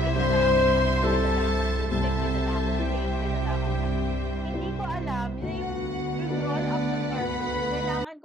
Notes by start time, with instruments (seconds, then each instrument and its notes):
Already playing: cello section C2, double bass section C2, felt piano C2 G3 E4 C5, viola section G3 C5, clarinet E4, violin section E5, flute section E5
0.15 felt piano G2, clarinet C5, violin section C6, flute section C6
1.03 felt piano G3 E4 C5, clarinet A4, violin section A5, flute section A5
1.90 cello section C2, felt piano C2, double bass section C2, viola section G3 C5, clarinet A4, violin section E5 A5, flute section A5
2.78 felt piano G3 E4 C5, clarinet G4, violin section G5, flute section G5
3.67 felt piano G2
4.54 felt piano G3 E4 C5
5.42 felt piano D2, double bass section D2, cello section D2, viola section B3 B4, clarinet F#4, violin section F#5, flute section F#5
6.29 felt piano B3 F#4 B4, clarinet D4, violin section D5, flute section D5
7.18 felt piano D2, clarinet B4, violin section B5, flute section B5